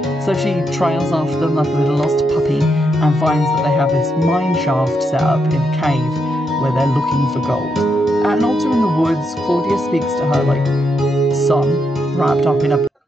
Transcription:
\new Staff \with { instrumentName = "Twelve-string acoustic guitar" } { \time 4/4 \key des \mixolydian \tempo 4 = 93 des8 f'8 aes'8 ees'8 f'8 aes'8 ees'8 f'8 | ees8 ges'8 bes'8 des'8 ges'8 bes'8 des'8 ges'8 | dis8 dis'8 b'8 b8 dis'8 b'8 b8 dis'8 | aes,8 ees'8 ces''8 ces'8 ees'8 ces''8 ces'8 ees'8 |
des8 f'8 aes'8 ees'8 f'8 aes'8 ees'8 f'8 | }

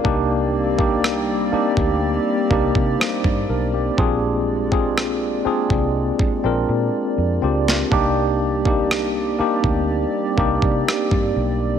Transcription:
<<
  \new Staff \with { instrumentName = "Tine electric piano" } { \time 4/4 \key c \minor \tempo 4 = 61 << { bes'16 r2 r8. <ees' c''>8 <d' bes'>16 <bes g'>16~ | <bes g'>16 r2. r8. | r1 | } \\ { <bes d' ees' g'>8 r16 <bes d' ees' g'>8 r16 <bes d' ees' g'>8. r16 <bes d' ees' g'>8 r4 | <c' d' f' aes'>8 r16 <c' d' f' aes'>8 r16 <c' d' f' aes'>8. r16 <c' d' f' bes'>8. r16 <c' d' f' g'>16 r16 | <bes d' ees' g'>8 r16 <bes d' ees' g'>8 r16 <bes d' ees' g'>8. r16 <bes d' ees' g'>4 r8 | } >> }
  \new Staff \with { instrumentName = "Analog synth pad" } { \time 4/4 \key c \minor <g bes c' g' d''>1 | <aes d''>1 | <g c' g'>1 | }
  \new Staff \with { instrumentName = "Fingered electric bass" } { \clef bass \time 4/4 \key c \minor c,4. r16 d,8 r16 c,16 c16 r16 g,16 b,,8 | bes,,4. r16 c,8 r16 bes,,16 bes,16 r16 f,16 des,8 | c,4. r16 d,8 r16 c,16 c16 r16 g,16 b,,8 | }
  \new DrumStaff \with { instrumentName = "Drums" } \drummode { \time 4/4 bd8. bd16 ss8. bd16 r8 bd16 bd16 ss16 bd8. | bd8. bd16 ss8. bd16 r16 bd8. r8. sn16 | bd8. bd16 ss8. bd16 r8 bd16 bd16 ss16 bd8. | }
>>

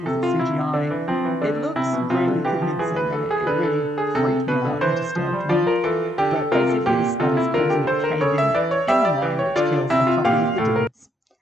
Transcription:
<<
  \new Staff \with { instrumentName = "Grand piano" } { \time 4/4 \key d \minor \tempo 4 = 88 << { r1 | r1 | d''16 bes'16 a'8 g'8 f'8 r8 a'8 bes'8 c''8 | cis''16 e''16 d''16 cis''16 e''16 d''8 cis''16 d''8 e''8 f''4 | } \\ { a'16 f'16 e'8 d'8 c'8 d'8 e'8 f'8 g'8 | gis'16 b'16 a'16 gis'16 b'16 a'8 gis'16 a'8 b'8 c''4 | f'4 r16 a'16 bes'16 a'16 g'8 f'16 e'16 f'16 g'16 a'16 bes'16 | a'4 g'4 f'8 e'16 f'16 g'8 a'16 bes'16 | } >> }
  \new Staff \with { instrumentName = "Grand piano" } { \clef bass \time 4/4 \key d \minor c4 d16 e16 f16 e16 d8 c16 b,16 c16 d16 e16 f16 | e4 d4 c8 b,16 d16 e8 f16 g16 | f8 e8 d8 c8 bes,8 c8 d4 | cis8 e8 g8 e8 d8 c8 bes,8 a,8 | }
>>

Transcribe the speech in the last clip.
Was it cgi it looks really convincing and it, it really freaked me out and disturbed me. But basically the spell is causing a cave in in the mine which kills a couple of the dudes